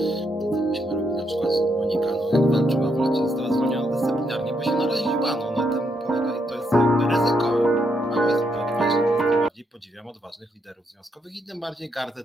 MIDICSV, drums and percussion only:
0, 0, Header, 1, 2, 480
1, 0, Start_track
1, 0, Tempo, 517241
1, 488, Time_signature, 4, 2, 24, 8
1, 8799, End_track
2, 0, Start_track
2, 0, Title_t, "Drums"
2, 8, Note_on_c, 9, 42, 59
2, 100, Note_off_c, 9, 42, 0
2, 131, Note_on_c, 9, 42, 34
2, 224, Note_off_c, 9, 42, 0
2, 252, Note_on_c, 9, 69, 68
2, 345, Note_off_c, 9, 69, 0
2, 371, Note_on_c, 9, 42, 47
2, 375, Note_on_c, 9, 69, 38
2, 464, Note_off_c, 9, 42, 0
2, 468, Note_off_c, 9, 69, 0
2, 488, Note_on_c, 9, 42, 57
2, 581, Note_off_c, 9, 42, 0
2, 733, Note_on_c, 9, 69, 66
2, 825, Note_off_c, 9, 69, 0
2, 853, Note_on_c, 9, 42, 46
2, 857, Note_on_c, 9, 69, 37
2, 946, Note_off_c, 9, 42, 0
2, 950, Note_off_c, 9, 69, 0
2, 969, Note_on_c, 9, 42, 57
2, 973, Note_on_c, 9, 69, 27
2, 1062, Note_off_c, 9, 42, 0
2, 1066, Note_off_c, 9, 69, 0
2, 1093, Note_on_c, 9, 42, 33
2, 1186, Note_off_c, 9, 42, 0
2, 1212, Note_on_c, 9, 69, 63
2, 1305, Note_off_c, 9, 69, 0
2, 1333, Note_on_c, 9, 42, 46
2, 1338, Note_on_c, 9, 69, 37
2, 1426, Note_off_c, 9, 42, 0
2, 1430, Note_off_c, 9, 69, 0
2, 1450, Note_on_c, 9, 42, 55
2, 1454, Note_on_c, 9, 69, 28
2, 1543, Note_off_c, 9, 42, 0
2, 1547, Note_off_c, 9, 69, 0
2, 1694, Note_on_c, 9, 69, 67
2, 1786, Note_off_c, 9, 69, 0
2, 1813, Note_on_c, 9, 42, 47
2, 1817, Note_on_c, 9, 69, 38
2, 1905, Note_off_c, 9, 42, 0
2, 1910, Note_off_c, 9, 69, 0
2, 1930, Note_on_c, 9, 42, 60
2, 2022, Note_off_c, 9, 42, 0
2, 2052, Note_on_c, 9, 42, 32
2, 2145, Note_off_c, 9, 42, 0
2, 2172, Note_on_c, 9, 69, 67
2, 2265, Note_off_c, 9, 69, 0
2, 2293, Note_on_c, 9, 42, 46
2, 2297, Note_on_c, 9, 69, 37
2, 2386, Note_off_c, 9, 42, 0
2, 2390, Note_off_c, 9, 69, 0
2, 2409, Note_on_c, 9, 42, 54
2, 2413, Note_on_c, 9, 69, 27
2, 2502, Note_off_c, 9, 42, 0
2, 2506, Note_off_c, 9, 69, 0
2, 2653, Note_on_c, 9, 69, 66
2, 2746, Note_off_c, 9, 69, 0
2, 2774, Note_on_c, 9, 42, 44
2, 2779, Note_on_c, 9, 69, 37
2, 2867, Note_off_c, 9, 42, 0
2, 2872, Note_off_c, 9, 69, 0
2, 2890, Note_on_c, 9, 42, 56
2, 2895, Note_on_c, 9, 69, 28
2, 2983, Note_off_c, 9, 42, 0
2, 2987, Note_off_c, 9, 69, 0
2, 3014, Note_on_c, 9, 42, 30
2, 3107, Note_off_c, 9, 42, 0
2, 3134, Note_on_c, 9, 69, 63
2, 3227, Note_off_c, 9, 69, 0
2, 3255, Note_on_c, 9, 42, 44
2, 3259, Note_on_c, 9, 69, 36
2, 3348, Note_off_c, 9, 42, 0
2, 3352, Note_off_c, 9, 69, 0
2, 3371, Note_on_c, 9, 42, 57
2, 3376, Note_on_c, 9, 69, 27
2, 3464, Note_off_c, 9, 42, 0
2, 3468, Note_off_c, 9, 69, 0
2, 3615, Note_on_c, 9, 69, 66
2, 3708, Note_off_c, 9, 69, 0
2, 3735, Note_on_c, 9, 42, 45
2, 3739, Note_on_c, 9, 69, 38
2, 3827, Note_off_c, 9, 42, 0
2, 3832, Note_off_c, 9, 69, 0
2, 3853, Note_on_c, 9, 42, 57
2, 3857, Note_on_c, 9, 69, 28
2, 3945, Note_off_c, 9, 42, 0
2, 3950, Note_off_c, 9, 69, 0
2, 3976, Note_on_c, 9, 42, 31
2, 4069, Note_off_c, 9, 42, 0
2, 4094, Note_on_c, 9, 69, 67
2, 4186, Note_off_c, 9, 69, 0
2, 4215, Note_on_c, 9, 42, 45
2, 4219, Note_on_c, 9, 69, 38
2, 4308, Note_off_c, 9, 42, 0
2, 4312, Note_off_c, 9, 69, 0
2, 4329, Note_on_c, 9, 42, 54
2, 4333, Note_on_c, 9, 69, 28
2, 4422, Note_off_c, 9, 42, 0
2, 4426, Note_off_c, 9, 69, 0
2, 4453, Note_on_c, 9, 42, 31
2, 4546, Note_off_c, 9, 42, 0
2, 4573, Note_on_c, 9, 69, 67
2, 4666, Note_off_c, 9, 69, 0
2, 4692, Note_on_c, 9, 42, 44
2, 4696, Note_on_c, 9, 69, 38
2, 4785, Note_off_c, 9, 42, 0
2, 4789, Note_off_c, 9, 69, 0
2, 4809, Note_on_c, 9, 42, 54
2, 4813, Note_on_c, 9, 69, 28
2, 4901, Note_off_c, 9, 42, 0
2, 4906, Note_off_c, 9, 69, 0
2, 4933, Note_on_c, 9, 42, 30
2, 5025, Note_off_c, 9, 42, 0
2, 5051, Note_on_c, 9, 69, 64
2, 5144, Note_off_c, 9, 69, 0
2, 5171, Note_on_c, 9, 42, 44
2, 5175, Note_on_c, 9, 69, 37
2, 5264, Note_off_c, 9, 42, 0
2, 5268, Note_off_c, 9, 69, 0
2, 5288, Note_on_c, 9, 42, 55
2, 5293, Note_on_c, 9, 69, 28
2, 5381, Note_off_c, 9, 42, 0
2, 5386, Note_off_c, 9, 69, 0
2, 5532, Note_on_c, 9, 69, 65
2, 5624, Note_off_c, 9, 69, 0
2, 5652, Note_on_c, 9, 42, 45
2, 5656, Note_on_c, 9, 69, 38
2, 5745, Note_off_c, 9, 42, 0
2, 5749, Note_off_c, 9, 69, 0
2, 5768, Note_on_c, 9, 42, 56
2, 5772, Note_on_c, 9, 69, 28
2, 5861, Note_off_c, 9, 42, 0
2, 5865, Note_off_c, 9, 69, 0
2, 5893, Note_on_c, 9, 42, 30
2, 5986, Note_off_c, 9, 42, 0
2, 6015, Note_on_c, 9, 69, 69
2, 6107, Note_off_c, 9, 69, 0
2, 6136, Note_on_c, 9, 42, 44
2, 6140, Note_on_c, 9, 69, 39
2, 6229, Note_off_c, 9, 42, 0
2, 6233, Note_off_c, 9, 69, 0
2, 6251, Note_on_c, 9, 42, 54
2, 6255, Note_on_c, 9, 69, 29
2, 6344, Note_off_c, 9, 42, 0
2, 6348, Note_off_c, 9, 69, 0
2, 6495, Note_on_c, 9, 69, 69
2, 6588, Note_off_c, 9, 69, 0
2, 6616, Note_on_c, 9, 42, 44
2, 6620, Note_on_c, 9, 69, 41
2, 6709, Note_off_c, 9, 42, 0
2, 6713, Note_off_c, 9, 69, 0
2, 6731, Note_on_c, 9, 42, 56
2, 6736, Note_on_c, 9, 69, 29
2, 6824, Note_off_c, 9, 42, 0
2, 6829, Note_off_c, 9, 69, 0
2, 6853, Note_on_c, 9, 42, 31
2, 6946, Note_off_c, 9, 42, 0
2, 6972, Note_on_c, 9, 69, 69
2, 7065, Note_off_c, 9, 69, 0
2, 7093, Note_on_c, 9, 42, 44
2, 7097, Note_on_c, 9, 69, 40
2, 7186, Note_off_c, 9, 42, 0
2, 7190, Note_off_c, 9, 69, 0
2, 7209, Note_on_c, 9, 42, 55
2, 7213, Note_on_c, 9, 69, 29
2, 7301, Note_off_c, 9, 42, 0
2, 7306, Note_off_c, 9, 69, 0
2, 7452, Note_on_c, 9, 69, 70
2, 7544, Note_off_c, 9, 69, 0
2, 7572, Note_on_c, 9, 42, 46
2, 7577, Note_on_c, 9, 69, 40
2, 7665, Note_off_c, 9, 42, 0
2, 7669, Note_off_c, 9, 69, 0
2, 7690, Note_on_c, 9, 42, 56
2, 7695, Note_on_c, 9, 69, 31
2, 7783, Note_off_c, 9, 42, 0
2, 7787, Note_off_c, 9, 69, 0
2, 7814, Note_on_c, 9, 42, 31
2, 7907, Note_off_c, 9, 42, 0
2, 7934, Note_on_c, 9, 69, 73
2, 8027, Note_off_c, 9, 69, 0
2, 8054, Note_on_c, 9, 42, 46
2, 8058, Note_on_c, 9, 69, 41
2, 8147, Note_off_c, 9, 42, 0
2, 8151, Note_off_c, 9, 69, 0
2, 8168, Note_on_c, 9, 42, 57
2, 8172, Note_on_c, 9, 69, 30
2, 8260, Note_off_c, 9, 42, 0
2, 8265, Note_off_c, 9, 69, 0
2, 8413, Note_on_c, 9, 69, 71
2, 8505, Note_off_c, 9, 69, 0
2, 8533, Note_on_c, 9, 42, 47
2, 8537, Note_on_c, 9, 69, 40
2, 8626, Note_off_c, 9, 42, 0
2, 8630, Note_off_c, 9, 69, 0
2, 8648, Note_on_c, 9, 42, 56
2, 8652, Note_on_c, 9, 69, 29
2, 8741, Note_off_c, 9, 42, 0
2, 8745, Note_off_c, 9, 69, 0
2, 8799, End_track
0, 0, End_of_file